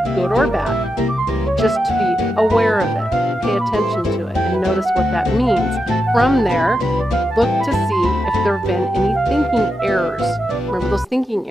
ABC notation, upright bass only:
X:1
M:4/4
L:1/8
Q:"Swing" 1/4=195
K:Gmix
V:1 name="Upright bass" clef=bass
C,,2 G,,,2 _B,,,2 C,,2 | ^C,,2 _E,,2 =E,,2 ^F,,2 | G,,2 A,,2 B,,2 _B,,2 | A,,2 G,,2 F,,2 E,, z |
D,,2 C,,2 B,,,2 A,,,2 | G,,,2 B,,,2 C,,2 D,,2 | A,,2 G,,2 D,,2 ^F,,2 | G,,2 C,,2 D,,2 B,,,2 |
G,,,2 A,,,2 B,,,2 C,,2 |]